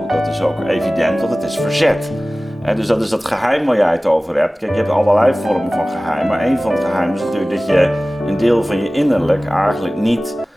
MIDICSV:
0, 0, Header, 1, 2, 480
1, 0, Start_track
1, 0, Tempo, 487805
1, 105, Time_signature, 3, 2, 24, 8
1, 1552, Tempo, 517241
1, 5392, Tempo, 492207
1, 10002, End_track
2, 0, Start_track
2, 0, Title_t, "Grand piano"
2, 0, Program_c, 0, 0
2, 95, Note_on_c, 0, 78, 80
2, 101, Note_on_c, 0, 74, 62
2, 109, Note_on_c, 0, 33, 55
2, 277, Control_c, 0, 64, 127
2, 557, Note_off_c, 0, 33, 0
2, 572, Note_on_c, 0, 61, 41
2, 573, Note_on_c, 0, 55, 43
2, 575, Note_on_c, 0, 64, 46
2, 577, Control_c, 0, 64, 0
2, 647, Note_off_c, 0, 74, 0
2, 669, Note_on_c, 0, 74, 58
2, 684, Note_off_c, 0, 78, 0
2, 800, Note_on_c, 0, 76, 71
2, 801, Note_off_c, 0, 74, 0
2, 818, Note_on_c, 0, 73, 53
2, 1020, Note_off_c, 0, 55, 0
2, 1020, Note_off_c, 0, 61, 0
2, 1021, Note_off_c, 0, 64, 0
2, 1040, Note_off_c, 0, 73, 0
2, 1052, Note_off_c, 0, 76, 0
2, 1055, Note_on_c, 0, 73, 66
2, 1071, Note_on_c, 0, 55, 37
2, 1081, Note_on_c, 0, 64, 42
2, 1082, Note_on_c, 0, 61, 34
2, 1177, Note_on_c, 0, 76, 53
2, 1180, Note_off_c, 0, 73, 0
2, 1294, Note_on_c, 0, 74, 48
2, 1303, Note_off_c, 0, 76, 0
2, 1413, Note_on_c, 0, 76, 51
2, 1423, Note_off_c, 0, 74, 0
2, 1519, Note_off_c, 0, 55, 0
2, 1524, Note_off_c, 0, 61, 0
2, 1524, Note_off_c, 0, 64, 0
2, 1543, Note_on_c, 0, 74, 61
2, 1544, Note_off_c, 0, 76, 0
2, 1558, Note_on_c, 0, 69, 49
2, 1559, Note_on_c, 0, 50, 42
2, 1562, Note_on_c, 0, 57, 35
2, 1566, Note_on_c, 0, 62, 33
2, 1732, Control_c, 0, 64, 127
2, 1890, Note_off_c, 0, 50, 0
2, 1939, Note_off_c, 0, 57, 0
2, 1942, Note_off_c, 0, 62, 0
2, 2043, Note_on_c, 0, 45, 41
2, 2384, Note_off_c, 0, 45, 0
2, 2515, Note_on_c, 0, 38, 39
2, 2530, Control_c, 0, 64, 0
2, 2850, Note_off_c, 0, 38, 0
2, 3169, Control_c, 0, 64, 127
2, 3926, Note_off_c, 0, 69, 0
2, 3956, Note_off_c, 0, 74, 0
2, 3967, Control_c, 0, 64, 0
2, 4430, Note_on_c, 0, 74, 66
2, 4435, Note_on_c, 0, 71, 50
2, 4446, Note_on_c, 0, 43, 45
2, 4611, Control_c, 0, 64, 127
2, 4903, Note_off_c, 0, 43, 0
2, 4928, Note_on_c, 0, 55, 39
2, 4928, Note_on_c, 0, 59, 38
2, 4929, Control_c, 0, 64, 0
2, 4933, Note_on_c, 0, 62, 43
2, 5113, Note_off_c, 0, 71, 0
2, 5146, Note_on_c, 0, 79, 75
2, 5147, Note_off_c, 0, 74, 0
2, 5269, Note_off_c, 0, 79, 0
2, 5273, Note_on_c, 0, 76, 49
2, 5361, Note_off_c, 0, 55, 0
2, 5361, Note_off_c, 0, 59, 0
2, 5363, Note_off_c, 0, 62, 0
2, 5392, Note_off_c, 0, 76, 0
2, 5396, Note_on_c, 0, 78, 70
2, 5407, Note_on_c, 0, 74, 52
2, 5410, Note_on_c, 0, 55, 35
2, 5418, Note_on_c, 0, 59, 35
2, 5420, Note_on_c, 0, 62, 38
2, 5630, Note_off_c, 0, 74, 0
2, 5634, Note_on_c, 0, 79, 55
2, 5642, Note_off_c, 0, 78, 0
2, 5744, Note_on_c, 0, 78, 54
2, 5757, Note_off_c, 0, 79, 0
2, 5848, Note_off_c, 0, 55, 0
2, 5852, Note_off_c, 0, 59, 0
2, 5853, Note_off_c, 0, 62, 0
2, 5870, Note_off_c, 0, 78, 0
2, 5873, Note_on_c, 0, 76, 78
2, 5888, Note_on_c, 0, 40, 45
2, 5993, Note_off_c, 0, 76, 0
2, 5994, Note_on_c, 0, 78, 53
2, 6046, Control_c, 0, 64, 127
2, 6113, Note_off_c, 0, 78, 0
2, 6114, Note_on_c, 0, 76, 56
2, 6234, Note_off_c, 0, 76, 0
2, 6235, Note_on_c, 0, 72, 53
2, 6346, Note_off_c, 0, 40, 0
2, 6355, Note_on_c, 0, 74, 72
2, 6356, Note_off_c, 0, 72, 0
2, 6361, Note_on_c, 0, 71, 57
2, 6366, Control_c, 0, 64, 0
2, 6370, Note_on_c, 0, 55, 38
2, 6375, Note_on_c, 0, 60, 40
2, 6379, Note_on_c, 0, 64, 41
2, 6813, Note_off_c, 0, 55, 0
2, 6814, Note_off_c, 0, 71, 0
2, 6816, Note_off_c, 0, 60, 0
2, 6818, Note_off_c, 0, 64, 0
2, 6833, Note_on_c, 0, 72, 67
2, 6845, Note_off_c, 0, 74, 0
2, 6849, Note_on_c, 0, 67, 52
2, 6850, Note_on_c, 0, 55, 37
2, 6857, Note_on_c, 0, 60, 37
2, 6857, Note_on_c, 0, 64, 39
2, 7183, Note_off_c, 0, 67, 0
2, 7199, Note_on_c, 0, 76, 54
2, 7201, Note_off_c, 0, 72, 0
2, 7288, Note_off_c, 0, 55, 0
2, 7291, Note_off_c, 0, 60, 0
2, 7291, Note_off_c, 0, 64, 0
2, 7319, Note_on_c, 0, 74, 77
2, 7320, Note_off_c, 0, 76, 0
2, 7333, Note_on_c, 0, 69, 58
2, 7336, Note_on_c, 0, 38, 48
2, 7525, Control_c, 0, 64, 127
2, 7793, Note_off_c, 0, 38, 0
2, 7814, Note_on_c, 0, 57, 39
2, 7815, Note_on_c, 0, 62, 41
2, 7821, Note_on_c, 0, 66, 43
2, 8251, Note_off_c, 0, 57, 0
2, 8252, Note_off_c, 0, 62, 0
2, 8255, Note_off_c, 0, 66, 0
2, 8290, Note_on_c, 0, 57, 41
2, 8290, Note_on_c, 0, 62, 38
2, 8295, Control_c, 0, 64, 0
2, 8297, Note_on_c, 0, 66, 43
2, 8719, Note_off_c, 0, 57, 0
2, 8719, Note_off_c, 0, 62, 0
2, 8722, Note_off_c, 0, 66, 0
2, 8760, Note_on_c, 0, 38, 54
2, 8933, Control_c, 0, 64, 127
2, 9216, Note_off_c, 0, 38, 0
2, 9237, Control_c, 0, 64, 0
2, 9243, Note_on_c, 0, 62, 44
2, 9245, Note_on_c, 0, 57, 47
2, 9252, Note_on_c, 0, 66, 50
2, 9682, Note_off_c, 0, 57, 0
2, 9682, Note_off_c, 0, 62, 0
2, 9686, Note_off_c, 0, 66, 0
2, 9732, Note_on_c, 0, 66, 47
2, 9733, Note_on_c, 0, 57, 43
2, 9734, Note_on_c, 0, 62, 41
2, 9917, Note_off_c, 0, 69, 0
2, 9946, Note_on_c, 0, 76, 63
2, 9950, Note_off_c, 0, 74, 0
2, 10002, Note_off_c, 0, 57, 0
2, 10002, Note_off_c, 0, 62, 0
2, 10002, Note_off_c, 0, 66, 0
2, 10002, Note_off_c, 0, 76, 0
2, 10002, End_track
0, 0, End_of_file